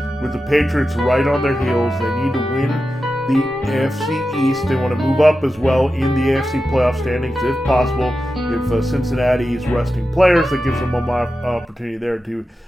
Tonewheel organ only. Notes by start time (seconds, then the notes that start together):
Already playing: G#3 D5 F#5
2.63 D#3 A4 C#5
6.64 D#3 A4 B4
10.67 G#3 D5 F#5